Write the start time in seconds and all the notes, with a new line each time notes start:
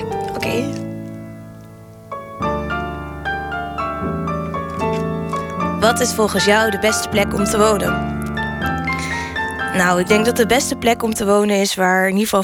Already playing: G1 G2 E3 A#3 D4 A4 A#4 A5 A#5
0.11 G4 G5
0.41 A2 E3 A3 C#4 C#5 E5
0.46 E4
2.12 C#5 C#6
2.40 D2 F3 A3 D4 D5 A5 D6
2.70 F5 D6 F6
3.25 G5 G6
3.52 F5 F6
3.78 E5 C#6 E6
4.01 E2 G3 A3 C#4
4.27 D5 D6
4.54 C#5 C#6
4.77 E2 G3 A3 C#4 A4 E5 A5
5.33 C#5 C#6
5.57 F2 F3 A3 D6
5.61 D4 D5 A5
5.86 F5 D6 F6
6.37 A5 F6 A6
6.61 G5 G6
6.89 F5 D6 F6
7.12 D2 F3 A3 D4
7.39 E5 E6
7.63 D5 D6
7.84 D2 F3 A3 D4 D6 F6
7.89 F5
8.37 A5 A6
8.60 E2 E3 C4 G5 E6 G6
8.87 C6 C7
9.11 A#5 A#6
9.36 A5 A6
9.59 G5 E6 G6
10.07 F2 A3 C4 F4 F5 C6 F6